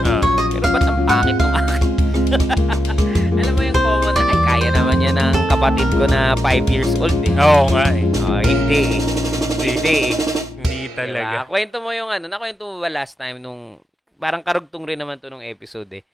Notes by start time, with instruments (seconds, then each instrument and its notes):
Already playing: fingered electric bass A#1, nylon-string guitar F3
0.05 nylon-string guitar F#3 C#4 F4, kick, cross-stick, ride
0.22 fingered electric bass A#1, nylon-string guitar A#2, cavaquinho C#5, kick, ride
0.38 cavaquinho D#5, cross-stick
0.51 ride
0.64 nylon-string guitar F#3 C#4 F4, cavaquinho F5, kick, cross-stick, ride
0.81 fingered electric bass C#2, nylon-string guitar A#2, kick, cross-stick, ride
0.96 nylon-string guitar F#3 C#4 F4
1.09 fingered electric bass G#2, cavaquinho F#5, cross-stick, ride
1.23 nylon-string guitar G#3 C4 F4, kick, ride
1.40 fingered electric bass C#2, nylon-string guitar C#3, cavaquinho F5, kick, cross-stick, ride
1.68 cross-stick, ride
1.81 nylon-string guitar G#3 C4 F4, kick, cross-stick, ride
1.98 fingered electric bass C#2, nylon-string guitar G#2, kick, ride
2.13 nylon-string guitar G#3 C4 F4, cross-stick
2.27 ride
2.40 kick, cross-stick, ride
2.56 fingered electric bass C#2, nylon-string guitar C#3 G#3 A#3 F4, kick, ride
2.72 cross-stick
2.85 ride
2.98 nylon-string guitar G#3 A#3 F4, kick, cross-stick, ride
3.15 fingered electric bass F2, nylon-string guitar C#3, kick, cross-stick, ride
3.31 nylon-string guitar G#3 A#3 F4
3.43 fingered electric bass C#2, cross-stick, ride
3.57 nylon-string guitar G3 A#3 E4, kick, ride
3.74 fingered electric bass C2, nylon-string guitar C3, cavaquinho C5, kick, cross-stick, ride
4.02 cross-stick, ride
4.16 nylon-string guitar G3 A#3 E4, cavaquinho D5, kick, cross-stick, ride
4.33 fingered electric bass E2, nylon-string guitar G2, kick, ride
4.48 nylon-string guitar G3 A#3 E4, cross-stick
4.61 cavaquinho C5, ride
4.74 nylon-string guitar D#3 A3 C4, kick, cross-stick, ride
4.91 nylon-string guitar F2, fingered electric bass F2, kick, ride
5.07 cross-stick
5.19 nylon-string guitar D#3 A3 C4, ride
5.33 cavaquinho A4, kick, cross-stick, ride
5.50 fingered electric bass C2, nylon-string guitar C3, kick, cross-stick, ride
5.65 nylon-string guitar D#3 A3 C4
5.78 fingered electric bass B1, cavaquinho A#4, cross-stick, ride
5.91 nylon-string guitar G#3 C#4 F4, kick, ride
6.08 fingered electric bass A#1, nylon-string guitar A#2, kick, cross-stick, ride
6.37 cross-stick, ride
6.50 nylon-string guitar G#3 C#4 F4, kick, cross-stick, ride
6.67 fingered electric bass A#1, nylon-string guitar F2, kick, ride
6.83 nylon-string guitar G#3 C#4 F4, cross-stick
6.95 ride
7.09 nylon-string guitar G#3 C#4 F4, kick, cross-stick, ride
7.26 fingered electric bass F2, nylon-string guitar A#2 G#3 C#4 F4, kick, ride
7.41 cross-stick
7.54 ride
7.68 nylon-string guitar G#3 C#4 F4, kick, cross-stick, ride
7.85 fingered electric bass F2, nylon-string guitar F2, kick, cross-stick, ride
8.01 nylon-string guitar G#3 C#4 F4
8.13 fingered electric bass A#1, snare
8.27 nylon-string guitar G#3 C#4 F4, floor tom
8.42 fingered electric bass A#1, nylon-string guitar A#2 G#3, cavaquinho A#4, kick, crash
8.47 nylon-string guitar C#4 F4
8.73 snare
8.82 snare
8.90 snare
8.99 snare
9.07 snare
9.16 snare
9.24 snare
9.32 snare
9.41 snare
9.50 snare
9.58 snare
9.67 snare
9.76 snare
9.84 snare
9.93 snare
10.02 snare
10.10 snare
10.19 snare
10.27 snare
10.35 snare
10.65 kick, crash